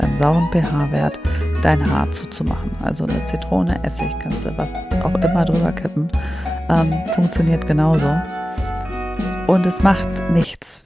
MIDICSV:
0, 0, Header, 1, 7, 480
1, 0, Start_track
1, 0, Key_signature, 5, "major"
1, 0, Tempo, 610998
1, 24, Time_signature, 4, 2, 24, 8
1, 8205, End_track
2, 0, Start_track
2, 0, Title_t, "Resonator guitar played with a steel bar"
2, 0, Program_c, 0, 25
2, 260, Note_on_c, 0, 83, 101
2, 494, Note_off_c, 0, 83, 0
2, 499, Note_on_c, 0, 78, 82
2, 618, Note_off_c, 0, 78, 0
2, 626, Note_on_c, 0, 75, 83
2, 741, Note_off_c, 0, 75, 0
2, 750, Note_on_c, 0, 73, 88
2, 863, Note_off_c, 0, 73, 0
2, 874, Note_on_c, 0, 75, 76
2, 985, Note_off_c, 0, 75, 0
2, 994, Note_on_c, 0, 71, 97
2, 1105, Note_off_c, 0, 71, 0
2, 1105, Note_on_c, 0, 68, 79
2, 1218, Note_on_c, 0, 66, 81
2, 1220, Note_off_c, 0, 68, 0
2, 1336, Note_off_c, 0, 66, 0
2, 1349, Note_on_c, 0, 68, 87
2, 1445, Note_off_c, 0, 68, 0
2, 1454, Note_on_c, 0, 68, 95
2, 2865, Note_off_c, 0, 68, 0
2, 3136, Note_on_c, 0, 80, 114
2, 3604, Note_off_c, 0, 80, 0
2, 3610, Note_on_c, 0, 78, 105
2, 3719, Note_off_c, 0, 78, 0
2, 3729, Note_on_c, 0, 78, 90
2, 4084, Note_off_c, 0, 78, 0
2, 4099, Note_on_c, 0, 78, 108
2, 4565, Note_off_c, 0, 78, 0
2, 4826, Note_on_c, 0, 80, 96
2, 5056, Note_off_c, 0, 80, 0
2, 5070, Note_on_c, 0, 78, 92
2, 5298, Note_off_c, 0, 78, 0
2, 5314, Note_on_c, 0, 80, 90
2, 5424, Note_off_c, 0, 80, 0
2, 5433, Note_on_c, 0, 78, 99
2, 5543, Note_off_c, 0, 78, 0
2, 5559, Note_on_c, 0, 78, 103
2, 5783, Note_off_c, 0, 78, 0
2, 8205, End_track
3, 0, Start_track
3, 0, Title_t, "Pedal steel guitar"
3, 0, Program_c, 1, 26
3, 40, Note_on_c, 1, 75, 68
3, 48, Note_on_c, 1, 80, 59
3, 1931, Note_off_c, 1, 75, 0
3, 1935, Note_off_c, 1, 80, 0
3, 2426, Note_on_c, 1, 71, 71
3, 2439, Note_on_c, 1, 75, 71
3, 2445, Note_on_c, 1, 80, 77
3, 2596, Note_off_c, 1, 75, 0
3, 2596, Note_on_c, 1, 76, 71
3, 3848, Note_off_c, 1, 71, 0
3, 3855, Note_off_c, 1, 76, 0
3, 3858, Note_off_c, 1, 80, 0
3, 3862, Note_on_c, 1, 70, 64
3, 3874, Note_on_c, 1, 73, 69
3, 3887, Note_on_c, 1, 78, 60
3, 5762, Note_off_c, 1, 70, 0
3, 5768, Note_off_c, 1, 73, 0
3, 5774, Note_off_c, 1, 78, 0
3, 5782, Note_on_c, 1, 70, 67
3, 5791, Note_on_c, 1, 73, 63
3, 5805, Note_on_c, 1, 78, 67
3, 5939, Note_off_c, 1, 70, 0
3, 5939, Note_on_c, 1, 71, 67
3, 5988, Note_off_c, 1, 73, 0
3, 5988, Note_on_c, 1, 75, 63
3, 7682, Note_off_c, 1, 71, 0
3, 7687, Note_off_c, 1, 75, 0
3, 7694, Note_off_c, 1, 78, 0
3, 8205, End_track
4, 0, Start_track
4, 0, Title_t, "Pedal steel guitar"
4, 0, Program_c, 2, 26
4, 6238, Note_on_c, 2, 69, 81
4, 6240, Note_on_c, 2, 78, 87
4, 6468, Note_off_c, 2, 69, 0
4, 6475, Note_off_c, 2, 78, 0
4, 6478, Note_on_c, 2, 69, 78
4, 6484, Note_on_c, 2, 78, 88
4, 6712, Note_off_c, 2, 69, 0
4, 6721, Note_off_c, 2, 78, 0
4, 6723, Note_on_c, 2, 69, 68
4, 6730, Note_on_c, 2, 78, 77
4, 6954, Note_off_c, 2, 69, 0
4, 6954, Note_on_c, 2, 75, 82
4, 6955, Note_on_c, 2, 66, 75
4, 6968, Note_off_c, 2, 78, 0
4, 7189, Note_off_c, 2, 66, 0
4, 7194, Note_off_c, 2, 75, 0
4, 7200, Note_on_c, 2, 66, 71
4, 7204, Note_on_c, 2, 75, 77
4, 7433, Note_off_c, 2, 66, 0
4, 7445, Note_off_c, 2, 75, 0
4, 7453, Note_on_c, 2, 75, 84
4, 7688, Note_off_c, 2, 75, 0
4, 7691, Note_on_c, 2, 64, 74
4, 7696, Note_on_c, 2, 73, 85
4, 7919, Note_off_c, 2, 64, 0
4, 7931, Note_off_c, 2, 73, 0
4, 7932, Note_on_c, 2, 64, 69
4, 7939, Note_on_c, 2, 73, 78
4, 8156, Note_off_c, 2, 64, 0
4, 8157, Note_off_c, 2, 73, 0
4, 8166, Note_on_c, 2, 73, 88
4, 8167, Note_on_c, 2, 64, 74
4, 8205, Note_off_c, 2, 64, 0
4, 8205, Note_off_c, 2, 73, 0
4, 8205, End_track
5, 0, Start_track
5, 0, Title_t, "Steel-string acoustic guitar"
5, 0, Program_c, 3, 25
5, 2, Note_on_c, 3, 44, 79
5, 10, Note_on_c, 3, 56, 83
5, 13, Note_on_c, 3, 51, 79
5, 15, Note_on_c, 3, 59, 97
5, 20, Note_on_c, 3, 63, 91
5, 488, Note_off_c, 3, 56, 0
5, 491, Note_on_c, 3, 56, 60
5, 492, Note_off_c, 3, 44, 0
5, 492, Note_off_c, 3, 59, 0
5, 494, Note_off_c, 3, 63, 0
5, 495, Note_on_c, 3, 59, 61
5, 498, Note_off_c, 3, 51, 0
5, 504, Note_on_c, 3, 63, 66
5, 509, Note_on_c, 3, 70, 64
5, 1210, Note_off_c, 3, 70, 0
5, 1214, Note_off_c, 3, 63, 0
5, 1217, Note_off_c, 3, 56, 0
5, 1218, Note_off_c, 3, 59, 0
5, 1220, Note_on_c, 3, 70, 56
5, 1224, Note_on_c, 3, 63, 57
5, 1231, Note_on_c, 3, 59, 54
5, 1239, Note_on_c, 3, 56, 49
5, 1439, Note_off_c, 3, 56, 0
5, 1449, Note_off_c, 3, 59, 0
5, 1449, Note_on_c, 3, 56, 62
5, 1456, Note_off_c, 3, 63, 0
5, 1456, Note_off_c, 3, 70, 0
5, 1458, Note_on_c, 3, 59, 62
5, 1465, Note_on_c, 3, 63, 66
5, 1466, Note_on_c, 3, 70, 71
5, 1689, Note_off_c, 3, 70, 0
5, 1695, Note_off_c, 3, 56, 0
5, 1698, Note_on_c, 3, 70, 53
5, 1700, Note_off_c, 3, 59, 0
5, 1700, Note_off_c, 3, 63, 0
5, 1709, Note_on_c, 3, 63, 51
5, 1717, Note_on_c, 3, 59, 49
5, 1721, Note_on_c, 3, 56, 46
5, 1929, Note_off_c, 3, 56, 0
5, 1929, Note_off_c, 3, 59, 0
5, 1932, Note_on_c, 3, 52, 72
5, 1939, Note_on_c, 3, 59, 84
5, 1940, Note_off_c, 3, 70, 0
5, 1941, Note_off_c, 3, 63, 0
5, 1944, Note_on_c, 3, 64, 85
5, 1947, Note_on_c, 3, 68, 82
5, 2407, Note_off_c, 3, 52, 0
5, 2416, Note_on_c, 3, 52, 69
5, 2418, Note_off_c, 3, 59, 0
5, 2419, Note_off_c, 3, 64, 0
5, 2424, Note_off_c, 3, 68, 0
5, 2427, Note_on_c, 3, 59, 74
5, 2428, Note_on_c, 3, 64, 68
5, 2439, Note_on_c, 3, 68, 73
5, 3123, Note_off_c, 3, 68, 0
5, 3132, Note_on_c, 3, 68, 59
5, 3135, Note_off_c, 3, 64, 0
5, 3138, Note_off_c, 3, 52, 0
5, 3138, Note_off_c, 3, 59, 0
5, 3145, Note_on_c, 3, 64, 55
5, 3147, Note_on_c, 3, 59, 46
5, 3372, Note_off_c, 3, 59, 0
5, 3375, Note_on_c, 3, 52, 60
5, 3377, Note_off_c, 3, 68, 0
5, 3380, Note_off_c, 3, 64, 0
5, 3381, Note_on_c, 3, 59, 66
5, 3389, Note_on_c, 3, 64, 64
5, 3394, Note_on_c, 3, 68, 76
5, 3607, Note_off_c, 3, 68, 0
5, 3614, Note_off_c, 3, 64, 0
5, 3617, Note_on_c, 3, 68, 60
5, 3618, Note_off_c, 3, 52, 0
5, 3621, Note_off_c, 3, 59, 0
5, 3623, Note_on_c, 3, 64, 49
5, 3636, Note_on_c, 3, 59, 47
5, 3853, Note_on_c, 3, 42, 77
5, 3855, Note_on_c, 3, 49, 91
5, 3858, Note_off_c, 3, 68, 0
5, 3860, Note_on_c, 3, 54, 84
5, 3861, Note_off_c, 3, 59, 0
5, 3861, Note_off_c, 3, 64, 0
5, 3864, Note_on_c, 3, 58, 80
5, 3865, Note_on_c, 3, 61, 84
5, 3869, Note_on_c, 3, 70, 85
5, 4324, Note_off_c, 3, 54, 0
5, 4333, Note_on_c, 3, 54, 65
5, 4335, Note_off_c, 3, 58, 0
5, 4336, Note_off_c, 3, 42, 0
5, 4337, Note_off_c, 3, 49, 0
5, 4339, Note_off_c, 3, 61, 0
5, 4344, Note_off_c, 3, 70, 0
5, 4344, Note_on_c, 3, 58, 59
5, 4349, Note_on_c, 3, 61, 62
5, 4358, Note_on_c, 3, 70, 70
5, 5052, Note_off_c, 3, 70, 0
5, 5057, Note_off_c, 3, 54, 0
5, 5062, Note_off_c, 3, 58, 0
5, 5062, Note_off_c, 3, 61, 0
5, 5062, Note_on_c, 3, 70, 58
5, 5071, Note_on_c, 3, 61, 54
5, 5081, Note_on_c, 3, 58, 55
5, 5082, Note_on_c, 3, 54, 48
5, 5289, Note_off_c, 3, 54, 0
5, 5298, Note_on_c, 3, 54, 64
5, 5299, Note_off_c, 3, 58, 0
5, 5301, Note_off_c, 3, 70, 0
5, 5303, Note_off_c, 3, 61, 0
5, 5309, Note_on_c, 3, 58, 62
5, 5313, Note_on_c, 3, 61, 69
5, 5320, Note_on_c, 3, 70, 70
5, 5528, Note_off_c, 3, 70, 0
5, 5537, Note_off_c, 3, 61, 0
5, 5537, Note_on_c, 3, 70, 48
5, 5539, Note_off_c, 3, 54, 0
5, 5539, Note_off_c, 3, 58, 0
5, 5546, Note_on_c, 3, 61, 57
5, 5549, Note_on_c, 3, 58, 47
5, 5554, Note_on_c, 3, 54, 45
5, 5779, Note_off_c, 3, 70, 0
5, 5780, Note_off_c, 3, 54, 0
5, 5783, Note_off_c, 3, 61, 0
5, 5783, Note_on_c, 3, 47, 74
5, 5784, Note_off_c, 3, 58, 0
5, 5788, Note_on_c, 3, 59, 74
5, 5790, Note_on_c, 3, 54, 80
5, 5793, Note_on_c, 3, 66, 73
5, 5796, Note_on_c, 3, 63, 81
5, 6262, Note_off_c, 3, 47, 0
5, 6262, Note_off_c, 3, 54, 0
5, 6264, Note_off_c, 3, 59, 0
5, 6265, Note_on_c, 3, 54, 51
5, 6268, Note_off_c, 3, 63, 0
5, 6274, Note_on_c, 3, 59, 64
5, 6280, Note_on_c, 3, 63, 60
5, 6284, Note_off_c, 3, 66, 0
5, 6287, Note_on_c, 3, 66, 61
5, 6979, Note_off_c, 3, 66, 0
5, 6983, Note_off_c, 3, 54, 0
5, 6987, Note_off_c, 3, 59, 0
5, 6988, Note_on_c, 3, 66, 53
5, 6990, Note_off_c, 3, 63, 0
5, 7002, Note_on_c, 3, 63, 53
5, 7013, Note_on_c, 3, 59, 49
5, 7211, Note_off_c, 3, 59, 0
5, 7221, Note_on_c, 3, 59, 63
5, 7222, Note_on_c, 3, 54, 65
5, 7224, Note_off_c, 3, 63, 0
5, 7224, Note_off_c, 3, 66, 0
5, 7234, Note_on_c, 3, 63, 70
5, 7240, Note_on_c, 3, 66, 66
5, 7451, Note_off_c, 3, 66, 0
5, 7461, Note_off_c, 3, 54, 0
5, 7461, Note_off_c, 3, 59, 0
5, 7461, Note_off_c, 3, 63, 0
5, 7461, Note_on_c, 3, 66, 53
5, 7471, Note_on_c, 3, 63, 54
5, 7479, Note_on_c, 3, 59, 45
5, 7699, Note_on_c, 3, 42, 77
5, 7701, Note_off_c, 3, 66, 0
5, 7703, Note_off_c, 3, 59, 0
5, 7703, Note_on_c, 3, 49, 74
5, 7705, Note_off_c, 3, 63, 0
5, 7707, Note_on_c, 3, 58, 78
5, 7708, Note_on_c, 3, 61, 89
5, 7709, Note_on_c, 3, 54, 85
5, 7714, Note_on_c, 3, 66, 87
5, 8165, Note_off_c, 3, 54, 0
5, 8173, Note_off_c, 3, 58, 0
5, 8175, Note_on_c, 3, 54, 62
5, 8180, Note_off_c, 3, 42, 0
5, 8182, Note_off_c, 3, 49, 0
5, 8187, Note_off_c, 3, 66, 0
5, 8189, Note_off_c, 3, 61, 0
5, 8205, Note_off_c, 3, 54, 0
5, 8205, End_track
6, 0, Start_track
6, 0, Title_t, "FM bass"
6, 0, Program_c, 4, 39
6, 20, Note_on_c, 4, 32, 87
6, 714, Note_off_c, 4, 32, 0
6, 979, Note_on_c, 4, 39, 99
6, 1674, Note_off_c, 4, 39, 0
6, 1942, Note_on_c, 4, 28, 88
6, 2289, Note_off_c, 4, 28, 0
6, 2431, Note_on_c, 4, 35, 88
6, 2835, Note_off_c, 4, 35, 0
6, 2902, Note_on_c, 4, 34, 87
6, 3309, Note_off_c, 4, 34, 0
6, 3387, Note_on_c, 4, 32, 77
6, 3792, Note_off_c, 4, 32, 0
6, 3860, Note_on_c, 4, 30, 92
6, 4554, Note_off_c, 4, 30, 0
6, 4818, Note_on_c, 4, 37, 87
6, 5512, Note_off_c, 4, 37, 0
6, 5781, Note_on_c, 4, 35, 82
6, 6475, Note_off_c, 4, 35, 0
6, 6742, Note_on_c, 4, 30, 95
6, 7435, Note_off_c, 4, 30, 0
6, 7696, Note_on_c, 4, 30, 90
6, 8205, Note_off_c, 4, 30, 0
6, 8205, End_track
7, 0, Start_track
7, 0, Title_t, "Drums"
7, 20, Note_on_c, 9, 36, 103
7, 21, Note_on_c, 9, 38, 33
7, 99, Note_off_c, 9, 36, 0
7, 100, Note_off_c, 9, 38, 0
7, 259, Note_on_c, 9, 38, 34
7, 338, Note_off_c, 9, 38, 0
7, 498, Note_on_c, 9, 38, 96
7, 498, Note_on_c, 9, 44, 78
7, 577, Note_off_c, 9, 38, 0
7, 577, Note_off_c, 9, 44, 0
7, 741, Note_on_c, 9, 38, 33
7, 819, Note_off_c, 9, 38, 0
7, 981, Note_on_c, 9, 36, 109
7, 981, Note_on_c, 9, 38, 35
7, 1059, Note_off_c, 9, 36, 0
7, 1059, Note_off_c, 9, 38, 0
7, 1102, Note_on_c, 9, 38, 33
7, 1180, Note_off_c, 9, 38, 0
7, 1221, Note_on_c, 9, 38, 37
7, 1299, Note_off_c, 9, 38, 0
7, 1457, Note_on_c, 9, 38, 117
7, 1457, Note_on_c, 9, 44, 92
7, 1536, Note_off_c, 9, 38, 0
7, 1536, Note_off_c, 9, 44, 0
7, 1697, Note_on_c, 9, 38, 35
7, 1776, Note_off_c, 9, 38, 0
7, 1819, Note_on_c, 9, 38, 33
7, 1898, Note_off_c, 9, 38, 0
7, 1939, Note_on_c, 9, 38, 34
7, 1941, Note_on_c, 9, 36, 100
7, 2018, Note_off_c, 9, 38, 0
7, 2019, Note_off_c, 9, 36, 0
7, 2182, Note_on_c, 9, 38, 33
7, 2260, Note_off_c, 9, 38, 0
7, 2422, Note_on_c, 9, 38, 109
7, 2422, Note_on_c, 9, 44, 71
7, 2500, Note_off_c, 9, 38, 0
7, 2500, Note_off_c, 9, 44, 0
7, 2661, Note_on_c, 9, 38, 34
7, 2739, Note_off_c, 9, 38, 0
7, 2901, Note_on_c, 9, 36, 111
7, 2901, Note_on_c, 9, 38, 35
7, 2980, Note_off_c, 9, 36, 0
7, 2980, Note_off_c, 9, 38, 0
7, 3025, Note_on_c, 9, 38, 36
7, 3104, Note_off_c, 9, 38, 0
7, 3141, Note_on_c, 9, 38, 35
7, 3219, Note_off_c, 9, 38, 0
7, 3380, Note_on_c, 9, 38, 121
7, 3380, Note_on_c, 9, 44, 84
7, 3458, Note_off_c, 9, 38, 0
7, 3458, Note_off_c, 9, 44, 0
7, 3620, Note_on_c, 9, 38, 41
7, 3699, Note_off_c, 9, 38, 0
7, 3742, Note_on_c, 9, 38, 32
7, 3820, Note_off_c, 9, 38, 0
7, 3860, Note_on_c, 9, 36, 101
7, 3862, Note_on_c, 9, 38, 37
7, 3939, Note_off_c, 9, 36, 0
7, 3941, Note_off_c, 9, 38, 0
7, 4104, Note_on_c, 9, 38, 33
7, 4183, Note_off_c, 9, 38, 0
7, 4344, Note_on_c, 9, 38, 111
7, 4344, Note_on_c, 9, 44, 80
7, 4423, Note_off_c, 9, 38, 0
7, 4423, Note_off_c, 9, 44, 0
7, 4584, Note_on_c, 9, 38, 34
7, 4662, Note_off_c, 9, 38, 0
7, 4820, Note_on_c, 9, 36, 111
7, 4821, Note_on_c, 9, 38, 39
7, 4898, Note_off_c, 9, 36, 0
7, 4900, Note_off_c, 9, 38, 0
7, 4945, Note_on_c, 9, 38, 38
7, 5023, Note_off_c, 9, 38, 0
7, 5065, Note_on_c, 9, 38, 40
7, 5144, Note_off_c, 9, 38, 0
7, 5303, Note_on_c, 9, 38, 123
7, 5303, Note_on_c, 9, 44, 86
7, 5381, Note_off_c, 9, 38, 0
7, 5381, Note_off_c, 9, 44, 0
7, 5542, Note_on_c, 9, 38, 66
7, 5621, Note_off_c, 9, 38, 0
7, 5664, Note_on_c, 9, 38, 98
7, 5742, Note_off_c, 9, 38, 0
7, 5780, Note_on_c, 9, 36, 98
7, 5783, Note_on_c, 9, 38, 35
7, 5859, Note_off_c, 9, 36, 0
7, 5861, Note_off_c, 9, 38, 0
7, 6021, Note_on_c, 9, 38, 34
7, 6100, Note_off_c, 9, 38, 0
7, 6262, Note_on_c, 9, 38, 100
7, 6262, Note_on_c, 9, 44, 77
7, 6340, Note_off_c, 9, 38, 0
7, 6340, Note_off_c, 9, 44, 0
7, 6501, Note_on_c, 9, 38, 34
7, 6579, Note_off_c, 9, 38, 0
7, 6738, Note_on_c, 9, 38, 35
7, 6739, Note_on_c, 9, 36, 107
7, 6817, Note_off_c, 9, 36, 0
7, 6817, Note_off_c, 9, 38, 0
7, 6861, Note_on_c, 9, 38, 36
7, 6939, Note_off_c, 9, 38, 0
7, 6978, Note_on_c, 9, 38, 35
7, 7056, Note_off_c, 9, 38, 0
7, 7217, Note_on_c, 9, 38, 112
7, 7217, Note_on_c, 9, 44, 85
7, 7296, Note_off_c, 9, 38, 0
7, 7296, Note_off_c, 9, 44, 0
7, 7459, Note_on_c, 9, 38, 40
7, 7538, Note_off_c, 9, 38, 0
7, 7578, Note_on_c, 9, 38, 36
7, 7656, Note_off_c, 9, 38, 0
7, 7696, Note_on_c, 9, 38, 35
7, 7698, Note_on_c, 9, 36, 111
7, 7775, Note_off_c, 9, 38, 0
7, 7776, Note_off_c, 9, 36, 0
7, 7939, Note_on_c, 9, 38, 36
7, 8018, Note_off_c, 9, 38, 0
7, 8172, Note_on_c, 9, 38, 104
7, 8172, Note_on_c, 9, 44, 81
7, 8205, Note_off_c, 9, 38, 0
7, 8205, Note_off_c, 9, 44, 0
7, 8205, End_track
0, 0, End_of_file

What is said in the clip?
einem sauren pH-Wert dein Haar zuzumachen. Also eine Zitrone, Essig, kannst du was auch immer drüber kippen. Ähm, funktioniert genauso. Und es macht nichts